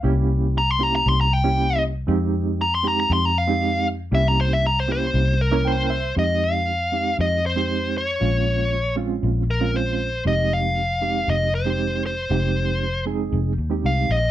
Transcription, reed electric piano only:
\new Staff \with { instrumentName = "Reed electric piano" } { \time 4/4 \key f \minor \tempo 4 = 117 << { r1 | r1 | r2. g''8 e''8 | r1 |
r1 | r1 | r1 | } \\ { <bes des' e' g'>4 r8 <bes des' e' g'>4 r16 <bes des' e' g'>4 r16 | <aes c' ees' g'>4 r8 <aes c' ees' g'>4 r16 <aes c' ees' g'>4 r16 | <bes des' e' g'>4 r8 <bes des' e' g'>4 r16 <bes des' e' bes'>4 r16 | <aes c' ees' g'>4 r8 <aes c' ees' g'>4 r16 <aes c' ees' g'>4 r16 |
<aes bes des' f'>4 r8 <aes c' des' f'>4 r16 <aes c' des' f'>4 r16 | <aes c' ees' g'>4 r8 <aes c' ees' g'>4 r16 <aes c' ees' g'>4 r16 | <aes c' ees' g'>4 r8 <aes c' ees' aes'>4 r16 <aes c' ees' g'>4 r16 | } >> }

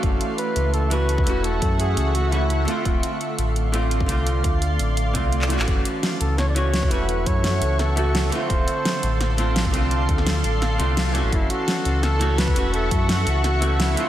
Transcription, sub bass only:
\new Staff \with { instrumentName = "Sub bass" } { \clef bass \time 4/4 \key fis \minor \tempo 4 = 170 fis,,8 r4 cis,2 e,,8~ | e,,8 fis,4 cis,2 r8 | d,,8 r4 a,,2 c,8~ | c,8 d,4 a,,4 c,4~ c,16 a,,16 |
fis,,8 r4 cis,2 e,,8~ | e,,8 fis,4 cis,2 r8 | d,,8 r4 a,,2 c,8~ | c,8 d,4 a,,4 c,4~ c,16 a,,16 |
fis,,8 r4 cis,2 e,,8~ | e,,8 fis,4 cis,2 r8 | }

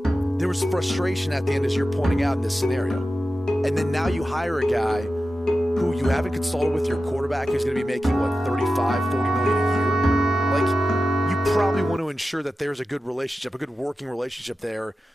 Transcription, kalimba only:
\new Staff \with { instrumentName = "Kalimba" } { \time 7/8 \key fis \mixolydian \tempo 4 = 105 cis'4 fis'8 ais4 gis'8 ais8 | cis'4 fis'8 ais4 gis'8 ais8 | b4 gis'8 b4 gis'8 ais8 | b4 gis'8 b4 gis'8 ais8 |
cis'4 fis'8 ais4 gis'8 ais8 | cis'4 fis'8 ais4 gis'8 ais8 | }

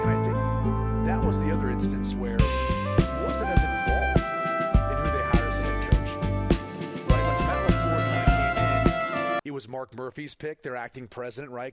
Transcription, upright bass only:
\new Staff \with { instrumentName = "Upright bass" } { \clef bass \time 4/4 \key c \major \tempo 4 = 102 a,,2 g,,2 | c,8 g,8 c,4 c,16 r16 c,8 r4 | g,,8 d,8 g,,4 g,,16 r16 g,,8 r4 | a,,8 c,8 a,,4 a,,16 r16 a,,8 r4 | }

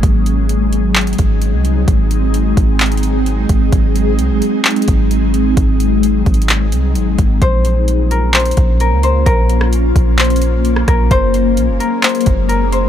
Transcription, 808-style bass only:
\new Staff \with { instrumentName = "808-style bass" } { \clef bass \time 4/4 \key bes \minor \tempo 4 = 130 aes,,2~ aes,,8 aes,,8. c,8. | aes,,4. aes,,2 aes,,8 | aes,,4 c,16 aes,,16 r4 aes,,4. | aes,,4. aes,,4 c,8 aes,,8 aes,,8 |
bes,,2~ bes,,8 bes,,8. des,8. | bes,,4. bes,,2 bes,,8 | ges,,4 bes,,16 ges,,16 r4 ges,,4. | }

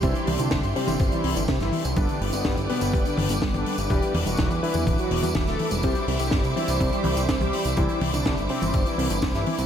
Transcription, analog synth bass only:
\new Staff \with { instrumentName = "Analog synth bass" } { \clef bass \time 4/4 \key c \lydian \tempo 4 = 124 c,16 r16 c,16 c,16 c,16 g,,16 r16 g,,16 g,,16 r16 c,16 g,,16 c,16 g,,16 r16 c,16 | g,,16 r16 g,,16 g,,16 g,16 g,,16 r16 g,,16 g,,16 r16 g,,16 g,,16 g,,16 g,,16 r16 g,,16 | e,,16 r16 e,,16 e,,16 e,,16 e,16 r16 e,16 d,,16 r16 e,,16 e,16 e,,16 d,,16 r16 e,,16 | c,16 r16 c,16 c,16 g,,16 c,16 r16 c,16 c,16 r16 c,16 c,16 c,16 c,16 r16 c,16 |
c,16 r16 c,16 c,16 c,16 g,,16 r16 g,,16 g,,16 r16 c,16 g,,16 c,16 g,,16 r16 c,16 | }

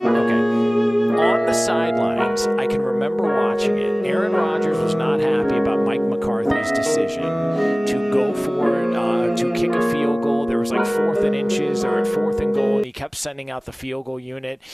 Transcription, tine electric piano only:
\new Staff \with { instrumentName = "Tine electric piano" } { \time 6/8 \key gis \minor \tempo 4. = 56 << { r2 gis''8 eis''8 | r2. | r2. | r2. |
r2. | r2. | } \\ { <ais, ais gis' b' cis''>4. <ais, ais gis' dis'' e''>4. | <gis fis' ais' b'>4. <gis fis' ais' cis''>4. | <gis fis' ais' b'>4. <gis fis' ais' cis''>4. | <cis b dis' dis'' e''>4. <cis b e' dis''>4. |
<ais eis' gis' cis''>4. <ais eis' gis' cis''>4. | <gis fis' ais' b'>4. <gis fis' ais' b'>4. | } >> }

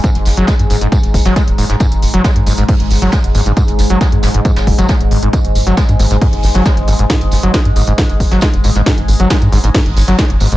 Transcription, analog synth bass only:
\new Staff \with { instrumentName = "Analog synth bass" } { \clef bass \time 4/4 \key fis \dorian \tempo 4 = 136 r16 gis,,16 gis,,16 gis,,16 r16 gis,16 gis,,16 gis,,16 r16 gis,,16 gis,,16 gis,,16 r16 fis,,16 gis,,16 gis,,16 | r16 gis,,16 gis,,16 gis,,16 r16 gis,16 gis,,16 gis,,16 r16 gis,,16 gis,,16 gis,,16 r16 fis,,16 gis,,16 gis,,16 | r16 gis,,16 gis,,16 gis,,16 r16 gis,16 gis,,16 gis,,16 r16 gis,,16 gis,,16 gis,,16 r16 fis,,16 gis,,16 gis,,16 | r16 gis,,16 gis,,16 gis,,16 r16 gis,16 gis,,16 gis,,16 r16 gis,,16 gis,,16 gis,,16 r16 gis,,16 gis,,16 gis,,16 |
r16 gis,,16 gis,,16 gis,,16 r16 gis,16 gis,,16 gis,,16 r16 gis,,16 gis,,16 gis,,16 r16 fis,,16 gis,,16 gis,,16 | r16 gis,,16 gis,,16 gis,,16 r16 gis,16 gis,,16 gis,,16 r16 gis,,16 gis,,16 gis,,16 r16 fis,,16 gis,,16 gis,,16 | }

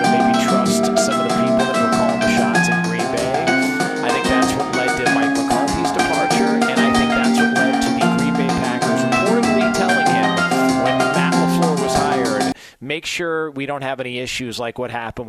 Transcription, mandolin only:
\new Staff \with { instrumentName = "Mandolin" } { \time 4/4 \key f \minor \tempo 4 = 96 g''8 e''4 f''16 e''8. c''16 e''8. g''8 | aes''4. ges''4 c''16 ees''8. ges''8 | aes''4. g''4 f''16 ees''16 ees''16 f''8 g''16 | g''8. f''8. c''8. c''16 e''8 e''16 f''8 g''16~ |
g''16 ees''16 f''8. ees''16 f''2 r8 | }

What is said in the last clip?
to maybe trust some of the people that were calling the shots in Green Bay. I think that's what led to Mike McCarthy's departure, and I think that's what led to the Green Bay Packers reportedly telling him when Matt LaFleur was hired, make sure we don't have any issues like what happened